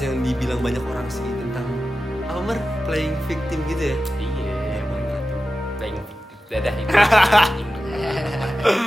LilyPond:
<<
  \new Staff \with { instrumentName = "Soft synth lead" } { \time 4/4 \key c \minor \tempo 4 = 111 bes'4 g'4 g'8 f'8 g'4 | ees''4 d''4 c''8 bes'4. | ees''8. d''8. c''8 bes'4 r4 | c''4 bes'4 g'4 bes'8 bes'8 | }
  \new Staff \with { instrumentName = "Supersaw synth" } { \time 4/4 \key c \minor << { <c g ees'>1~ | <c g ees'>1~ | <c g ees'>2. r4 | <c g ees'>1 | } \\ { bes1 | c'1~ | c'2. r4 | bes1 | } >> }
  \new Staff \with { instrumentName = "Analog synth bass" } { \clef bass \time 4/4 \key c \minor c,1~ | c,1~ | c,2. r4 | c,1 | }
>>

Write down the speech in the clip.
yang dibilang banyak orang sih tentang apa mer playing victim gitu ya. Iya yang banget. penting Playing victim Dadah itu anjing